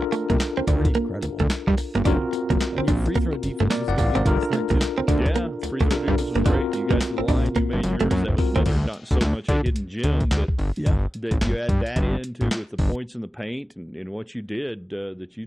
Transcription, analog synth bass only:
0.30 0.37 C2 medium
0.57 0.61 D2 medium
0.67 0.88 D2 medium
1.22 1.29 D2 soft
1.40 1.48 D2 medium
1.67 1.75 G2 loud
1.95 2.02 G1 loud
2.05 2.18 F#1 loud
2.50 2.58 F#1 medium
2.78 2.82 A#1 medium
2.88 3.08 A#1 medium
3.43 3.50 G1 medium
3.60 3.68 G1 loud
3.88 3.95 F#1 medium
3.98 4.11 A1 medium
4.16 4.23 G#1 medium
4.26 4.38 G1 loud
4.71 4.78 C2 medium
4.98 5.02 D2 soft
5.08 5.28 D2 medium
5.63 5.70 D2 soft
5.81 5.88 D2 medium
6.08 6.15 G2 loud
6.35 6.43 G1 medium
6.46 6.58 F#1 loud
6.91 6.98 F#1 medium
7.19 7.23 A#1 medium
7.28 7.49 A#1 medium
7.73 7.81 G1 loud
7.83 7.96 F#1 loud
8.01 8.08 F#1 medium
8.11 8.24 F#2 loud
8.28 8.36 F#1 medium
8.56 8.63 D#2 medium
8.66 8.86 D2 loud
9.11 9.18 D2 medium
9.21 9.34 D2 medium
9.49 9.61 D3 loud
10.04 10.24 D2 loud
10.31 10.44 D2 loud
10.58 10.71 G1 loud
10.86 11.07 G1 loud
11.31 11.39 A1 medium
11.41 11.54 G1 medium
11.69 11.81 G2 medium
11.96 12.16 G1 loud
12.41 12.49 A1 medium
12.79 12.92 G1 medium

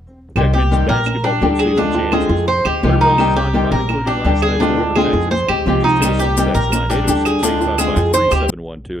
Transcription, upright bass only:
0.36 0.85 C2 medium
0.89 1.38 A#1 medium
1.42 2.25 D2 medium
2.29 2.63 F2 medium
2.65 2.82 D2 medium
2.83 3.66 C2 medium
3.72 4.21 A#1 medium
4.25 5.07 D2 medium
5.13 5.46 F2 medium
5.48 5.65 D2 medium
5.66 6.49 C2 medium
6.55 7.04 A#1 medium
7.08 7.91 D2 medium
7.96 8.29 F2 medium
8.31 8.48 D2 medium

